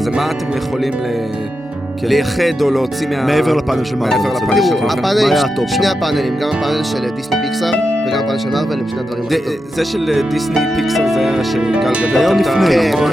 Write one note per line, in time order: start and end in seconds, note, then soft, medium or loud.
0.00 0.13 D2 medium
0.00 0.12 D3 medium
0.12 0.52 B2 medium
0.12 0.51 D3 soft
0.12 0.92 B3 soft
0.12 1.32 C#4 soft
0.12 6.52 D4 medium
0.52 2.90 D3 soft
0.92 2.11 B3 soft
1.33 2.50 C#4 soft
1.72 3.27 F#2 soft
2.12 3.27 B3 soft
2.52 3.26 C#4 soft
2.91 3.71 D3 medium
3.33 3.72 B2 medium
3.72 6.10 D3 medium
4.11 5.30 G3 medium
4.11 4.52 A5 medium
4.52 5.70 B3 soft
4.52 5.34 G5 medium
4.90 6.11 B2 soft
5.31 6.52 G3 soft
5.31 5.72 F#5 medium
5.72 6.47 B3 soft
5.72 6.28 G5 medium
6.12 6.50 D3 medium
6.51 6.91 A2 medium
6.51 6.90 D3 soft
6.51 7.31 A3 soft
6.51 7.71 D4 soft
6.91 8.12 D3 soft
7.32 8.94 A3 soft
7.32 7.73 F#5 medium
7.72 8.12 D4 soft
7.72 8.14 E5 medium
8.11 8.91 A2 medium
8.11 9.29 C#5 medium
8.52 9.68 E3 soft
8.91 9.31 B2 soft
9.31 9.72 C#3 medium
9.73 12.93 D2 medium
9.73 12.99 E4 medium
10.13 12.54 D3 medium
10.55 11.74 A3 soft
10.55 10.96 F#5 medium
10.95 12.14 F#4 soft
10.95 11.77 E5 medium
11.36 12.55 A2 soft
11.73 11.94 G3 soft
11.73 12.15 D5 medium
11.94 12.95 A3 soft
12.15 12.90 F#4 medium
12.15 12.71 E5 medium
12.55 12.95 D3 medium
12.95 13.11 D2 medium
12.95 13.11 D3 soft
12.95 13.11 B3 medium
12.95 13.11 C#4 soft
12.95 13.11 D4 soft
12.95 13.11 F#4 medium